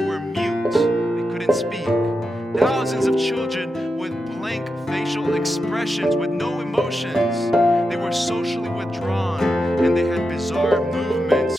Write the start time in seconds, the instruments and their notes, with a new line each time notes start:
Already playing: nylon-string guitar G2 G3 A#3 D4
0.00 nylon-string guitar G4
0.35 nylon-string guitar A#2 F4
0.65 felt piano C5
0.73 nylon-string guitar F3, felt piano D4 F4 A#4
1.49 nylon-string guitar F4, felt piano C5
1.86 nylon-string guitar A2, felt piano F4 A#4 D5
2.22 nylon-string guitar A#2
2.54 felt piano A#4
2.61 nylon-string guitar C3 G4, felt piano E4 G4 C5
2.98 nylon-string guitar E3, felt piano G4
3.02 felt piano C4 E4
3.37 nylon-string guitar C4
3.75 nylon-string guitar E4
4.11 nylon-string guitar A#2
4.50 nylon-string guitar C3
4.87 nylon-string guitar D3 F4
5.25 nylon-string guitar F3, felt piano F4 A4
5.29 felt piano E4
5.63 nylon-string guitar A3
6.03 felt piano F4 A4 D5
6.40 nylon-string guitar D3
6.77 nylon-string guitar C3, felt piano C5
7.15 nylon-string guitar A#2 F4, felt piano F4 D5
7.53 nylon-string guitar F3, felt piano C5 D5 F5
7.91 nylon-string guitar C4
8.27 nylon-string guitar F4
8.65 nylon-string guitar A2
9.01 nylon-string guitar G2
9.38 nylon-string guitar F2 F3 A3 C4 A4
9.77 nylon-string guitar F3, felt piano C4 F4 A4
10.16 nylon-string guitar A3
10.54 nylon-string guitar A4, felt piano D5
10.64 felt piano A#4
10.72 felt piano C5
10.93 nylon-string guitar C4
11.10 felt piano A#4
11.30 felt piano E4 G4 C5, nylon-string guitar A4